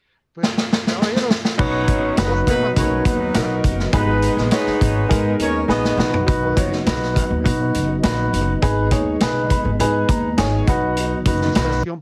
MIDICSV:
0, 0, Header, 1, 7, 480
1, 0, Start_track
1, 0, Key_signature, 5, "major"
1, 0, Tempo, 585938
1, 1303, Time_signature, 4, 2, 24, 8
1, 9695, End_track
2, 0, Start_track
2, 0, Title_t, "Grand piano"
2, 0, Program_c, 0, 0
2, 1292, Note_on_c, 0, 63, 93
2, 1299, Note_on_c, 0, 66, 86
2, 1302, Note_on_c, 0, 71, 99
2, 1679, Note_off_c, 0, 63, 0
2, 1682, Note_off_c, 0, 66, 0
2, 1683, Note_off_c, 0, 71, 0
2, 1778, Note_on_c, 0, 63, 81
2, 1785, Note_on_c, 0, 66, 69
2, 1789, Note_on_c, 0, 71, 81
2, 2161, Note_off_c, 0, 63, 0
2, 2165, Note_off_c, 0, 66, 0
2, 2167, Note_off_c, 0, 71, 0
2, 2260, Note_on_c, 0, 63, 77
2, 2266, Note_on_c, 0, 66, 68
2, 2273, Note_on_c, 0, 71, 77
2, 2642, Note_off_c, 0, 63, 0
2, 2645, Note_off_c, 0, 66, 0
2, 2648, Note_off_c, 0, 71, 0
2, 2736, Note_on_c, 0, 63, 82
2, 2743, Note_on_c, 0, 66, 69
2, 2750, Note_on_c, 0, 70, 83
2, 3120, Note_off_c, 0, 63, 0
2, 3123, Note_off_c, 0, 66, 0
2, 3126, Note_off_c, 0, 70, 0
2, 3217, Note_on_c, 0, 63, 89
2, 3222, Note_on_c, 0, 68, 79
2, 3225, Note_on_c, 0, 71, 101
2, 3600, Note_off_c, 0, 63, 0
2, 3602, Note_off_c, 0, 68, 0
2, 3604, Note_off_c, 0, 71, 0
2, 3699, Note_on_c, 0, 63, 81
2, 3703, Note_on_c, 0, 68, 67
2, 3704, Note_on_c, 0, 73, 87
2, 4081, Note_off_c, 0, 63, 0
2, 4083, Note_off_c, 0, 68, 0
2, 4083, Note_off_c, 0, 73, 0
2, 4167, Note_on_c, 0, 63, 71
2, 4170, Note_on_c, 0, 68, 64
2, 4177, Note_on_c, 0, 70, 81
2, 4555, Note_off_c, 0, 63, 0
2, 4557, Note_off_c, 0, 68, 0
2, 4560, Note_off_c, 0, 70, 0
2, 4654, Note_on_c, 0, 63, 76
2, 4662, Note_on_c, 0, 68, 75
2, 4663, Note_on_c, 0, 71, 84
2, 4884, Note_off_c, 0, 63, 0
2, 4891, Note_off_c, 0, 71, 0
2, 4896, Note_on_c, 0, 63, 73
2, 4899, Note_on_c, 0, 66, 76
2, 4901, Note_off_c, 0, 68, 0
2, 4903, Note_on_c, 0, 71, 84
2, 5090, Note_off_c, 0, 63, 0
2, 5091, Note_off_c, 0, 66, 0
2, 5093, Note_off_c, 0, 71, 0
2, 5132, Note_on_c, 0, 63, 90
2, 5136, Note_on_c, 0, 66, 84
2, 5142, Note_on_c, 0, 71, 99
2, 5327, Note_off_c, 0, 63, 0
2, 5329, Note_off_c, 0, 66, 0
2, 5332, Note_off_c, 0, 71, 0
2, 5375, Note_on_c, 0, 63, 63
2, 5377, Note_on_c, 0, 66, 60
2, 5384, Note_on_c, 0, 73, 70
2, 5569, Note_off_c, 0, 63, 0
2, 5569, Note_off_c, 0, 66, 0
2, 5573, Note_off_c, 0, 73, 0
2, 5622, Note_on_c, 0, 63, 71
2, 5627, Note_on_c, 0, 66, 66
2, 5629, Note_on_c, 0, 71, 83
2, 6003, Note_off_c, 0, 63, 0
2, 6006, Note_off_c, 0, 66, 0
2, 6007, Note_off_c, 0, 71, 0
2, 6095, Note_on_c, 0, 63, 74
2, 6102, Note_on_c, 0, 66, 67
2, 6104, Note_on_c, 0, 71, 76
2, 6480, Note_off_c, 0, 63, 0
2, 6484, Note_off_c, 0, 66, 0
2, 6484, Note_off_c, 0, 71, 0
2, 6580, Note_on_c, 0, 63, 79
2, 6584, Note_on_c, 0, 66, 72
2, 6591, Note_on_c, 0, 71, 91
2, 6963, Note_off_c, 0, 63, 0
2, 6965, Note_off_c, 0, 66, 0
2, 6969, Note_off_c, 0, 71, 0
2, 7062, Note_on_c, 0, 63, 91
2, 7067, Note_on_c, 0, 68, 85
2, 7071, Note_on_c, 0, 71, 95
2, 7254, Note_off_c, 0, 63, 0
2, 7256, Note_off_c, 0, 68, 0
2, 7258, Note_off_c, 0, 71, 0
2, 7304, Note_on_c, 0, 63, 69
2, 7305, Note_on_c, 0, 68, 61
2, 7312, Note_on_c, 0, 73, 69
2, 7494, Note_off_c, 0, 63, 0
2, 7495, Note_off_c, 0, 68, 0
2, 7498, Note_off_c, 0, 73, 0
2, 7552, Note_on_c, 0, 63, 80
2, 7557, Note_on_c, 0, 68, 67
2, 7561, Note_on_c, 0, 71, 88
2, 7793, Note_on_c, 0, 83, 61
2, 7930, Note_off_c, 0, 63, 0
2, 7933, Note_off_c, 0, 68, 0
2, 7935, Note_off_c, 0, 71, 0
2, 8012, Note_off_c, 0, 83, 0
2, 8027, Note_on_c, 0, 63, 75
2, 8030, Note_on_c, 0, 80, 64
2, 8031, Note_on_c, 0, 68, 68
2, 8032, Note_on_c, 0, 71, 85
2, 8251, Note_off_c, 0, 80, 0
2, 8268, Note_on_c, 0, 82, 60
2, 8408, Note_off_c, 0, 63, 0
2, 8410, Note_off_c, 0, 68, 0
2, 8410, Note_off_c, 0, 71, 0
2, 8490, Note_off_c, 0, 82, 0
2, 8500, Note_on_c, 0, 63, 82
2, 8503, Note_on_c, 0, 80, 70
2, 8504, Note_on_c, 0, 68, 72
2, 8512, Note_on_c, 0, 73, 84
2, 8728, Note_off_c, 0, 80, 0
2, 8733, Note_off_c, 0, 63, 0
2, 8745, Note_off_c, 0, 68, 0
2, 8745, Note_on_c, 0, 63, 87
2, 8747, Note_on_c, 0, 78, 69
2, 8749, Note_off_c, 0, 73, 0
2, 8749, Note_on_c, 0, 66, 74
2, 8755, Note_on_c, 0, 71, 83
2, 8970, Note_off_c, 0, 78, 0
2, 9130, Note_off_c, 0, 63, 0
2, 9132, Note_off_c, 0, 66, 0
2, 9135, Note_off_c, 0, 71, 0
2, 9225, Note_on_c, 0, 63, 73
2, 9230, Note_on_c, 0, 66, 64
2, 9233, Note_on_c, 0, 71, 81
2, 9417, Note_off_c, 0, 63, 0
2, 9420, Note_off_c, 0, 66, 0
2, 9421, Note_off_c, 0, 71, 0
2, 9464, Note_on_c, 0, 63, 75
2, 9468, Note_on_c, 0, 66, 74
2, 9473, Note_on_c, 0, 71, 89
2, 9695, Note_off_c, 0, 63, 0
2, 9695, Note_off_c, 0, 66, 0
2, 9695, Note_off_c, 0, 71, 0
2, 9695, End_track
3, 0, Start_track
3, 0, Title_t, "Horn section"
3, 0, Program_c, 1, 61
3, 1303, Note_on_c, 1, 63, 86
3, 1304, Note_on_c, 1, 61, 92
3, 1304, Note_on_c, 1, 73, 100
3, 1306, Note_on_c, 1, 54, 88
3, 1754, Note_off_c, 1, 61, 0
3, 1754, Note_off_c, 1, 63, 0
3, 1754, Note_off_c, 1, 73, 0
3, 1755, Note_off_c, 1, 54, 0
3, 1778, Note_on_c, 1, 54, 77
3, 1780, Note_on_c, 1, 59, 77
3, 1780, Note_on_c, 1, 71, 84
3, 1782, Note_on_c, 1, 63, 74
3, 1972, Note_off_c, 1, 54, 0
3, 1973, Note_off_c, 1, 59, 0
3, 1973, Note_off_c, 1, 71, 0
3, 1974, Note_off_c, 1, 63, 0
3, 2020, Note_on_c, 1, 54, 90
3, 2021, Note_on_c, 1, 59, 99
3, 2021, Note_on_c, 1, 71, 107
3, 2023, Note_on_c, 1, 63, 95
3, 2213, Note_off_c, 1, 54, 0
3, 2213, Note_off_c, 1, 59, 0
3, 2213, Note_off_c, 1, 71, 0
3, 2214, Note_off_c, 1, 63, 0
3, 2267, Note_on_c, 1, 70, 76
3, 2268, Note_on_c, 1, 73, 84
3, 2269, Note_on_c, 1, 61, 69
3, 2457, Note_off_c, 1, 70, 0
3, 2457, Note_off_c, 1, 73, 0
3, 2458, Note_off_c, 1, 61, 0
3, 2499, Note_on_c, 1, 59, 80
3, 2499, Note_on_c, 1, 71, 87
3, 2500, Note_on_c, 1, 54, 82
3, 2506, Note_on_c, 1, 63, 78
3, 2951, Note_off_c, 1, 54, 0
3, 2951, Note_off_c, 1, 59, 0
3, 2951, Note_off_c, 1, 71, 0
3, 2954, Note_off_c, 1, 63, 0
3, 3221, Note_on_c, 1, 56, 84
3, 3222, Note_on_c, 1, 59, 84
3, 3222, Note_on_c, 1, 71, 91
3, 3224, Note_on_c, 1, 63, 86
3, 3559, Note_off_c, 1, 56, 0
3, 3559, Note_off_c, 1, 59, 0
3, 3559, Note_off_c, 1, 71, 0
3, 3560, Note_off_c, 1, 63, 0
3, 3584, Note_on_c, 1, 56, 73
3, 3584, Note_on_c, 1, 68, 80
3, 3586, Note_on_c, 1, 51, 76
3, 3588, Note_on_c, 1, 59, 69
3, 3678, Note_off_c, 1, 56, 0
3, 3678, Note_off_c, 1, 68, 0
3, 3680, Note_off_c, 1, 51, 0
3, 3680, Note_off_c, 1, 59, 0
3, 3699, Note_on_c, 1, 59, 90
3, 3699, Note_on_c, 1, 63, 91
3, 3699, Note_on_c, 1, 71, 97
3, 3700, Note_on_c, 1, 56, 98
3, 4150, Note_off_c, 1, 59, 0
3, 4150, Note_off_c, 1, 63, 0
3, 4150, Note_off_c, 1, 71, 0
3, 4151, Note_off_c, 1, 56, 0
3, 4182, Note_on_c, 1, 59, 76
3, 4182, Note_on_c, 1, 71, 83
3, 4183, Note_on_c, 1, 63, 74
3, 4184, Note_on_c, 1, 56, 78
3, 4373, Note_off_c, 1, 59, 0
3, 4373, Note_off_c, 1, 71, 0
3, 4374, Note_off_c, 1, 56, 0
3, 4374, Note_off_c, 1, 63, 0
3, 4428, Note_on_c, 1, 70, 81
3, 4428, Note_on_c, 1, 73, 95
3, 4431, Note_on_c, 1, 61, 82
3, 4616, Note_off_c, 1, 70, 0
3, 4617, Note_off_c, 1, 73, 0
3, 4618, Note_off_c, 1, 61, 0
3, 4662, Note_on_c, 1, 63, 89
3, 4662, Note_on_c, 1, 75, 96
3, 4666, Note_on_c, 1, 59, 92
3, 4666, Note_on_c, 1, 66, 84
3, 4999, Note_off_c, 1, 63, 0
3, 4999, Note_off_c, 1, 75, 0
3, 5001, Note_off_c, 1, 59, 0
3, 5002, Note_off_c, 1, 66, 0
3, 9695, End_track
4, 0, Start_track
4, 0, Title_t, "Tonewheel organ"
4, 0, Program_c, 2, 16
4, 1310, Note_on_c, 2, 63, 64
4, 1312, Note_on_c, 2, 59, 54
4, 1314, Note_on_c, 2, 54, 58
4, 3204, Note_off_c, 2, 63, 0
4, 3206, Note_off_c, 2, 54, 0
4, 3223, Note_on_c, 2, 56, 63
4, 3224, Note_on_c, 2, 63, 68
4, 4884, Note_off_c, 2, 56, 0
4, 4899, Note_on_c, 2, 54, 62
4, 5111, Note_off_c, 2, 59, 0
4, 5122, Note_off_c, 2, 63, 0
4, 5132, Note_off_c, 2, 54, 0
4, 5137, Note_on_c, 2, 59, 53
4, 5140, Note_on_c, 2, 63, 67
4, 5141, Note_on_c, 2, 54, 57
4, 7044, Note_off_c, 2, 54, 0
4, 7062, Note_on_c, 2, 56, 59
4, 8729, Note_off_c, 2, 56, 0
4, 8751, Note_on_c, 2, 54, 55
4, 9695, Note_off_c, 2, 54, 0
4, 9695, Note_off_c, 2, 59, 0
4, 9695, Note_off_c, 2, 63, 0
4, 9695, End_track
5, 0, Start_track
5, 0, Title_t, "Upright bass"
5, 0, Program_c, 3, 32
5, 1304, Note_on_c, 3, 35, 93
5, 1538, Note_off_c, 3, 35, 0
5, 1538, Note_on_c, 3, 32, 76
5, 1722, Note_off_c, 3, 32, 0
5, 1782, Note_on_c, 3, 30, 90
5, 1964, Note_off_c, 3, 30, 0
5, 2023, Note_on_c, 3, 47, 95
5, 2205, Note_off_c, 3, 47, 0
5, 2265, Note_on_c, 3, 35, 91
5, 2446, Note_off_c, 3, 35, 0
5, 2501, Note_on_c, 3, 39, 70
5, 2683, Note_off_c, 3, 39, 0
5, 2742, Note_on_c, 3, 35, 77
5, 2924, Note_off_c, 3, 35, 0
5, 2981, Note_on_c, 3, 30, 68
5, 3163, Note_off_c, 3, 30, 0
5, 3222, Note_on_c, 3, 32, 95
5, 3495, Note_off_c, 3, 32, 0
5, 3579, Note_on_c, 3, 34, 82
5, 3670, Note_off_c, 3, 34, 0
5, 3941, Note_on_c, 3, 32, 99
5, 4123, Note_off_c, 3, 32, 0
5, 4183, Note_on_c, 3, 44, 98
5, 4364, Note_off_c, 3, 44, 0
5, 4417, Note_on_c, 3, 39, 69
5, 4600, Note_off_c, 3, 39, 0
5, 4656, Note_on_c, 3, 34, 77
5, 4840, Note_off_c, 3, 34, 0
5, 4893, Note_on_c, 3, 35, 88
5, 5078, Note_off_c, 3, 35, 0
5, 5143, Note_on_c, 3, 35, 96
5, 5324, Note_off_c, 3, 35, 0
5, 5381, Note_on_c, 3, 30, 72
5, 5563, Note_off_c, 3, 30, 0
5, 5623, Note_on_c, 3, 35, 87
5, 5896, Note_off_c, 3, 35, 0
5, 5983, Note_on_c, 3, 39, 75
5, 6073, Note_off_c, 3, 39, 0
5, 6108, Note_on_c, 3, 47, 101
5, 6288, Note_off_c, 3, 47, 0
5, 6345, Note_on_c, 3, 30, 77
5, 6526, Note_off_c, 3, 30, 0
5, 6586, Note_on_c, 3, 34, 77
5, 6767, Note_off_c, 3, 34, 0
5, 6825, Note_on_c, 3, 30, 72
5, 7006, Note_off_c, 3, 30, 0
5, 7068, Note_on_c, 3, 32, 91
5, 7300, Note_on_c, 3, 39, 82
5, 7312, Note_off_c, 3, 32, 0
5, 7484, Note_off_c, 3, 39, 0
5, 7540, Note_on_c, 3, 35, 78
5, 7815, Note_off_c, 3, 35, 0
5, 7903, Note_on_c, 3, 32, 74
5, 7995, Note_off_c, 3, 32, 0
5, 8025, Note_on_c, 3, 44, 90
5, 8207, Note_off_c, 3, 44, 0
5, 8264, Note_on_c, 3, 39, 79
5, 8502, Note_on_c, 3, 32, 87
5, 8515, Note_off_c, 3, 39, 0
5, 8686, Note_off_c, 3, 32, 0
5, 8744, Note_on_c, 3, 35, 89
5, 9110, Note_off_c, 3, 35, 0
5, 9222, Note_on_c, 3, 30, 84
5, 9407, Note_off_c, 3, 30, 0
5, 9469, Note_on_c, 3, 35, 86
5, 9695, Note_off_c, 3, 35, 0
5, 9695, End_track
6, 0, Start_track
6, 0, Title_t, "Muted upright bass strokes"
6, 3823, Note_on_c, 9, 29, 43
6, 3905, Note_off_c, 9, 29, 0
6, 9695, End_track
7, 0, Start_track
7, 0, Title_t, "Drums"
7, 354, Note_on_c, 9, 38, 55
7, 436, Note_off_c, 9, 38, 0
7, 471, Note_on_c, 9, 38, 54
7, 553, Note_off_c, 9, 38, 0
7, 594, Note_on_c, 9, 38, 69
7, 676, Note_off_c, 9, 38, 0
7, 712, Note_on_c, 9, 38, 60
7, 794, Note_off_c, 9, 38, 0
7, 835, Note_on_c, 9, 38, 78
7, 916, Note_off_c, 9, 38, 0
7, 951, Note_on_c, 9, 38, 71
7, 1032, Note_off_c, 9, 38, 0
7, 1068, Note_on_c, 9, 38, 91
7, 1150, Note_off_c, 9, 38, 0
7, 1185, Note_on_c, 9, 38, 79
7, 1267, Note_off_c, 9, 38, 0
7, 1301, Note_on_c, 9, 49, 74
7, 1303, Note_on_c, 9, 36, 97
7, 1383, Note_off_c, 9, 49, 0
7, 1385, Note_off_c, 9, 36, 0
7, 1537, Note_on_c, 9, 42, 67
7, 1540, Note_on_c, 9, 36, 90
7, 1619, Note_off_c, 9, 42, 0
7, 1622, Note_off_c, 9, 36, 0
7, 1778, Note_on_c, 9, 42, 74
7, 1784, Note_on_c, 9, 38, 106
7, 1860, Note_off_c, 9, 42, 0
7, 1866, Note_off_c, 9, 38, 0
7, 2024, Note_on_c, 9, 36, 73
7, 2027, Note_on_c, 9, 42, 65
7, 2106, Note_off_c, 9, 36, 0
7, 2109, Note_off_c, 9, 42, 0
7, 2263, Note_on_c, 9, 42, 85
7, 2264, Note_on_c, 9, 36, 90
7, 2345, Note_off_c, 9, 42, 0
7, 2346, Note_off_c, 9, 36, 0
7, 2501, Note_on_c, 9, 36, 85
7, 2502, Note_on_c, 9, 42, 68
7, 2583, Note_off_c, 9, 36, 0
7, 2584, Note_off_c, 9, 42, 0
7, 2738, Note_on_c, 9, 42, 87
7, 2742, Note_on_c, 9, 38, 86
7, 2820, Note_off_c, 9, 42, 0
7, 2824, Note_off_c, 9, 38, 0
7, 2982, Note_on_c, 9, 36, 86
7, 2982, Note_on_c, 9, 42, 56
7, 3064, Note_off_c, 9, 36, 0
7, 3064, Note_off_c, 9, 42, 0
7, 3108, Note_on_c, 9, 38, 34
7, 3190, Note_off_c, 9, 38, 0
7, 3217, Note_on_c, 9, 42, 69
7, 3220, Note_on_c, 9, 36, 110
7, 3299, Note_off_c, 9, 42, 0
7, 3302, Note_off_c, 9, 36, 0
7, 3458, Note_on_c, 9, 42, 71
7, 3540, Note_off_c, 9, 42, 0
7, 3583, Note_on_c, 9, 38, 31
7, 3665, Note_off_c, 9, 38, 0
7, 3694, Note_on_c, 9, 42, 69
7, 3700, Note_on_c, 9, 38, 115
7, 3776, Note_off_c, 9, 42, 0
7, 3782, Note_off_c, 9, 38, 0
7, 3825, Note_on_c, 9, 38, 30
7, 3906, Note_off_c, 9, 38, 0
7, 3942, Note_on_c, 9, 36, 75
7, 3944, Note_on_c, 9, 42, 67
7, 4024, Note_off_c, 9, 36, 0
7, 4026, Note_off_c, 9, 42, 0
7, 4184, Note_on_c, 9, 36, 91
7, 4184, Note_on_c, 9, 42, 85
7, 4266, Note_off_c, 9, 36, 0
7, 4266, Note_off_c, 9, 42, 0
7, 4419, Note_on_c, 9, 42, 71
7, 4501, Note_off_c, 9, 42, 0
7, 4665, Note_on_c, 9, 38, 50
7, 4747, Note_off_c, 9, 38, 0
7, 4789, Note_on_c, 9, 38, 53
7, 4870, Note_off_c, 9, 38, 0
7, 4910, Note_on_c, 9, 38, 80
7, 4991, Note_off_c, 9, 38, 0
7, 5027, Note_on_c, 9, 43, 80
7, 5109, Note_off_c, 9, 43, 0
7, 5145, Note_on_c, 9, 36, 110
7, 5147, Note_on_c, 9, 42, 66
7, 5226, Note_off_c, 9, 36, 0
7, 5229, Note_off_c, 9, 42, 0
7, 5380, Note_on_c, 9, 36, 85
7, 5381, Note_on_c, 9, 42, 67
7, 5462, Note_off_c, 9, 36, 0
7, 5463, Note_off_c, 9, 42, 0
7, 5507, Note_on_c, 9, 38, 30
7, 5588, Note_off_c, 9, 38, 0
7, 5622, Note_on_c, 9, 42, 67
7, 5629, Note_on_c, 9, 38, 105
7, 5704, Note_off_c, 9, 42, 0
7, 5711, Note_off_c, 9, 38, 0
7, 5756, Note_on_c, 9, 38, 30
7, 5838, Note_off_c, 9, 38, 0
7, 5866, Note_on_c, 9, 36, 77
7, 5869, Note_on_c, 9, 42, 63
7, 5948, Note_off_c, 9, 36, 0
7, 5951, Note_off_c, 9, 42, 0
7, 6108, Note_on_c, 9, 36, 88
7, 6109, Note_on_c, 9, 42, 78
7, 6190, Note_off_c, 9, 36, 0
7, 6191, Note_off_c, 9, 42, 0
7, 6344, Note_on_c, 9, 42, 68
7, 6426, Note_off_c, 9, 42, 0
7, 6580, Note_on_c, 9, 42, 86
7, 6584, Note_on_c, 9, 38, 100
7, 6662, Note_off_c, 9, 42, 0
7, 6666, Note_off_c, 9, 38, 0
7, 6829, Note_on_c, 9, 42, 60
7, 6910, Note_off_c, 9, 42, 0
7, 7066, Note_on_c, 9, 36, 97
7, 7067, Note_on_c, 9, 42, 73
7, 7148, Note_off_c, 9, 36, 0
7, 7149, Note_off_c, 9, 42, 0
7, 7299, Note_on_c, 9, 42, 72
7, 7301, Note_on_c, 9, 36, 92
7, 7381, Note_off_c, 9, 42, 0
7, 7383, Note_off_c, 9, 36, 0
7, 7540, Note_on_c, 9, 42, 69
7, 7546, Note_on_c, 9, 38, 111
7, 7622, Note_off_c, 9, 42, 0
7, 7628, Note_off_c, 9, 38, 0
7, 7785, Note_on_c, 9, 36, 77
7, 7785, Note_on_c, 9, 42, 63
7, 7866, Note_off_c, 9, 42, 0
7, 7867, Note_off_c, 9, 36, 0
7, 8028, Note_on_c, 9, 42, 81
7, 8110, Note_off_c, 9, 42, 0
7, 8264, Note_on_c, 9, 36, 86
7, 8264, Note_on_c, 9, 42, 69
7, 8346, Note_off_c, 9, 36, 0
7, 8346, Note_off_c, 9, 42, 0
7, 8500, Note_on_c, 9, 42, 83
7, 8504, Note_on_c, 9, 38, 97
7, 8582, Note_off_c, 9, 42, 0
7, 8586, Note_off_c, 9, 38, 0
7, 8745, Note_on_c, 9, 36, 96
7, 8746, Note_on_c, 9, 42, 56
7, 8827, Note_off_c, 9, 36, 0
7, 8828, Note_off_c, 9, 42, 0
7, 8984, Note_on_c, 9, 42, 73
7, 9066, Note_off_c, 9, 42, 0
7, 9220, Note_on_c, 9, 42, 68
7, 9222, Note_on_c, 9, 36, 87
7, 9302, Note_off_c, 9, 42, 0
7, 9304, Note_off_c, 9, 36, 0
7, 9347, Note_on_c, 9, 38, 31
7, 9429, Note_off_c, 9, 38, 0
7, 9461, Note_on_c, 9, 42, 72
7, 9467, Note_on_c, 9, 38, 108
7, 9543, Note_off_c, 9, 42, 0
7, 9549, Note_off_c, 9, 38, 0
7, 9593, Note_on_c, 9, 38, 29
7, 9675, Note_off_c, 9, 38, 0
7, 9695, End_track
0, 0, End_of_file